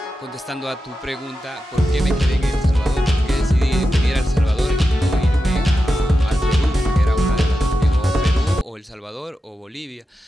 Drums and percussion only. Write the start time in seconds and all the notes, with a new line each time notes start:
1.78 kick, closed hi-hat, crash, high bongo
1.89 closed hi-hat
2.00 open hi-hat
2.10 closed hi-hat, high bongo
2.21 kick, clap, closed hi-hat
2.32 closed hi-hat, high bongo
2.43 open hi-hat
2.54 closed hi-hat, high bongo
2.64 kick, closed hi-hat
2.75 clap, closed hi-hat
2.86 open hi-hat, high bongo
2.97 closed hi-hat
3.07 kick, clap, closed hi-hat, high bongo
3.18 closed hi-hat
3.29 open hi-hat, high bongo
3.40 closed hi-hat
3.51 kick, closed hi-hat
3.61 closed hi-hat, high bongo
3.72 open hi-hat
3.83 closed hi-hat, high bongo
3.94 kick, clap, closed hi-hat
4.05 closed hi-hat, high bongo
4.15 open hi-hat
4.26 closed hi-hat
4.37 kick, closed hi-hat, high bongo
4.48 clap, closed hi-hat
4.59 open hi-hat, high bongo
4.80 kick, clap, closed hi-hat, high bongo
4.91 closed hi-hat
5.02 open hi-hat
5.12 closed hi-hat, high bongo
5.23 kick, closed hi-hat
5.34 closed hi-hat, high bongo
5.45 open hi-hat
5.56 closed hi-hat, high bongo
5.66 kick, clap, closed hi-hat
5.77 closed hi-hat
5.88 open hi-hat, high bongo
5.99 closed hi-hat
6.10 kick, closed hi-hat, high bongo
6.20 clap, closed hi-hat
6.31 open hi-hat, high bongo
6.42 closed hi-hat
6.53 kick, clap, closed hi-hat
6.64 closed hi-hat, high bongo
6.74 open hi-hat
6.85 closed hi-hat, high bongo
6.96 kick, closed hi-hat
7.07 closed hi-hat, high bongo
7.17 open hi-hat
7.28 closed hi-hat
7.39 kick, clap, closed hi-hat, high bongo
7.50 closed hi-hat
7.61 open hi-hat, high bongo
7.71 closed hi-hat
7.82 kick, closed hi-hat, high bongo
7.93 clap, closed hi-hat
8.04 open hi-hat
8.15 closed hi-hat, high bongo
8.25 kick, clap, closed hi-hat
8.36 closed hi-hat, high bongo
8.47 open hi-hat
8.58 closed hi-hat, high bongo